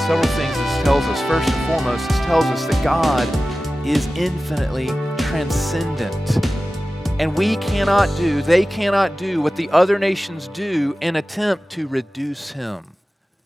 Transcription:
Already playing: fingered electric bass G2, grand piano G2 B3 D4 E4 G4, string section G3 D4 E4, violin section B4 B5, trumpet B4
0.22 fingered electric bass G1, violin section G4 G5, trumpet D5, kick, snare, open hi-hat
0.54 fingered electric bass B1, grand piano B3 D4 E4 G4, trumpet B4, open hi-hat
0.70 floor tom
0.85 fingered electric bass C2, grand piano C3 C4 D4 E4 G4, string section C3, violin section G4 F#5, trumpet B4, kick, open hi-hat
1.01 snare
1.16 trumpet A4, open hi-hat
1.32 fingered electric bass C2
1.47 fingered electric bass C2, kick, snare, open hi-hat
1.78 fingered electric bass C2, trumpet G4, open hi-hat
2.09 fingered electric bass C2, violin section E4 E5, kick, open hi-hat
2.39 fingered electric bass C3, grand piano C4 D4 E4 G4, open hi-hat
2.72 fingered electric bass C2, kick, snare, open hi-hat
3.01 fingered electric bass C2, grand piano C4 D4 E4 G4, snare, open hi-hat
3.18 snare
3.33 fingered electric bass D2, grand piano D3 A3 D4 F#4 A4, string section D3 D4 F#4 A4, kick, closed hi-hat
3.50 snare
3.65 fingered electric bass D2, closed hi-hat
3.95 fingered electric bass D2, kick, snare, closed hi-hat
4.26 fingered electric bass D2, closed hi-hat
4.57 fingered electric bass D2, kick, closed hi-hat
4.87 fingered electric bass D3, grand piano A3 D4 F#4 A4, closed hi-hat
5.19 fingered electric bass D2, kick, snare, closed hi-hat
5.49 fingered electric bass G1, grand piano G2 B3 D4 G4 A4, string section G3 B4, kick, closed hi-hat
5.81 closed hi-hat
5.97 snare
6.12 fingered electric bass G1, closed hi-hat
6.43 fingered electric bass G1, kick, snare, closed hi-hat
6.74 fingered electric bass G1, closed hi-hat
7.05 fingered electric bass G1, kick, closed hi-hat
7.35 fingered electric bass G2, grand piano B3 D4 G4 A4, closed hi-hat
7.68 fingered electric bass G1, kick, snare, closed hi-hat
7.83 snare
7.95 fingered electric bass G1, grand piano G2 B3 D4, kick, crash
8.00 string section G3 D4 A4 B4, grand piano G4 A4

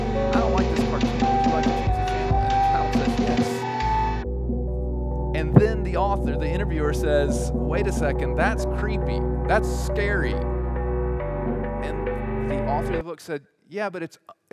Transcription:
Already playing: sub bass G1, ambient pad B2 A3 G4
0.14 soft synth lead C#5
0.33 sub bass B1, snare, ride
0.58 snare, ride
0.76 sub bass G1, ambient pad B3, snare, ride
1.01 snare, ride
1.20 soft synth lead G5, snare, ride
1.44 snare, ride
1.63 snare, ride
1.87 soft synth lead F#5, kick
2.08 ride
2.31 soft synth lead G5, kick
2.50 ride
2.93 snare, ride
3.05 snare, ride
3.18 snare, ride
3.27 snare, ride
3.37 snare, ride
3.62 soft synth lead A5
3.80 sub bass A1, ride
4.23 sub bass B1, ambient pad D3 B3 F#4, synth bell B4, ride
4.49 snare
4.67 synth bell D5, ride
5.11 synth bell B4, ride
5.55 synth bell B4, ride
5.98 synth bell D5, ride
6.24 snare
6.41 synth bell B4, ride
6.85 synth bell B4, ride
7.28 synth bell D5, snare, open hi-hat
7.54 snare
7.72 synth bell B4, ride
7.97 snare
8.15 synth bell B4, ride
8.41 snare
8.59 synth bell D5, ride
9.01 synth bell B4, ride
9.45 synth bell B4, ride
9.89 synth bell D5, ride
10.32 synth bell B4, ride
10.76 synth bell B4, ride
11.19 sub bass G1, ambient pad B2 A3 G4, synth bell D5, ride
11.46 snare
11.63 synth bell B4, ride
12.06 synth bell B4, ride
12.50 synth bell D5, ride
12.93 synth bell B4, ride

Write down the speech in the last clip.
I don't like this cartoon. Would you like to change the channel? And the child says, Yes. And then the author, the interviewer says, Wait a second, that's creepy. That's scary. And the author of the book said, Yeah, but it's,